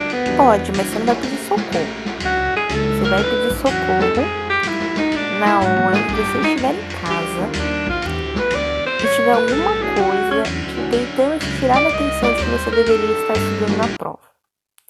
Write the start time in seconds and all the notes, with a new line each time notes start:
Already playing: D2 F3 G3 A#3 D4 F4 G4 A4
0.10 B3, ride
0.25 E2 E3 F#3 G3 B3 D4 E4 F#4 G4, kick, ride
0.74 B1 E3 G3 D4 F#4, kick, hi-hat pedal, ride
0.91 snare
1.07 G3 A#3 C#4 E4 G4, snare, ride
1.23 A1 C#3 A3 A#3 C#4 G4 A#4, kick, ride
1.56 snare
1.71 A#1 A3 C#4 G4 A#4, kick, hi-hat pedal, ride
2.05 snare
2.20 D2 D3 F#3 C#4 D4 E4, kick, ride
2.25 F#4
2.37 C#2
2.52 A1
2.56 G#4
2.69 C#2 D3 F#3 C#4 E4, kick, hi-hat pedal, ride
2.74 A4
3.03 A#4, snare
3.17 D2 D3 F#3 C#4 E4, kick, snare, ride
3.23 B4
3.50 D4, kick
3.66 E2 D3 F#3 C#4 E4, kick, hi-hat pedal, ride
3.70 F#4
3.98 F3 G#3 C4 D#4 G4 A4, snare
4.14 F2 D#3 F3 G3 G#3 D#4 F4 G4, kick, ride
4.19 G#4
4.49 G4
4.63 G2 F3 G#3 D#4 G4, kick, hi-hat pedal, ride
4.67 E4
4.78 F2, snare
4.95 D#2 D#4, snare, ride
5.11 A#2 D3 G#3 A#3 D4 F#4, kick, ride
5.16 D4
5.45 E4, snare
5.59 G#2 A#2 G#3 D4 F#4, hi-hat pedal
5.65 F#4
5.77 high tom
5.92 D#3 G3 A#3 D4 F4 G#4, snare
6.07 G2 D#3 F3 G3 D4 F4, kick, crash
6.13 G4
6.42 D#4, muted upright bass stroke, snare
6.57 F2 D#3 G3 D4 F4, kick, hi-hat pedal, ride
6.90 ride
7.04 D2 D#3 G3 D4 F4, kick, ride
7.10 G4
7.38 D#3 G3 A#3 D4 F4
7.54 D#2 D#3 G3 D4 F4, kick, hi-hat pedal, ride
7.59 D4
7.87 F4, kick
8.01 E2 D3 E3 B3 D4 E4 G4, kick, ride
8.07 G4
8.19 D2
8.34 B1, snare
8.38 B4
8.51 D2 E3 B3 D4 G4, kick, hi-hat pedal, ride
8.55 D5
8.83 C5, muted upright bass stroke
8.99 A1 A2 C#3 G3 A3 B3 C#4 G4, kick, ride
9.04 C#5
9.32 B4, snare
9.47 B1 A2 G3 B3 C#4, kick, hi-hat pedal, ride
9.52 A4
9.80 E3 A3 C#4 D4 F#4 G#4
9.96 D2 D3 F#3 C#4 D4 E4 F#4, kick, ride
10.31 C#4
10.44 E2 D3 F#3 C#4 E4, kick, hi-hat pedal, ride
10.60 D2
10.76 C#2 E3 A3 C#4 D4 F#4
10.92 D2 D3 F#3 C#4, kick, ride
10.96 E4
11.40 C#2 D3 F#3 C#4 E4, kick, hi-hat pedal, ride
11.73 D5, snare, ride
11.89 C2 C3 D#3 G3 A#3 C4 D#4 G4, kick, ride
11.93 D#5
12.22 D5, snare
12.37 D#2 C3 G3 A#3 D#4, kick, hi-hat pedal, ride
12.43 C5
12.72 A#4
12.85 F2 D#3 A3 D4 G4, kick, ride
12.90 A4
13.18 muted upright bass stroke
13.34 F2 G2 D#3 A3 D4, kick, hi-hat pedal, ride
13.67 F3 G3 A#3 D4 G4, snare, ride
13.82 A#1 A#2 F3 G3 A#3 D4 F4 G4, kick, ride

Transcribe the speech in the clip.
Pode, mas você não vai pedir socorro. Você vai pedir socorro na hora que você estiver em casa e tiver alguma coisa te, tentando te tirar a atenção de que você deveria estar estudando na prova.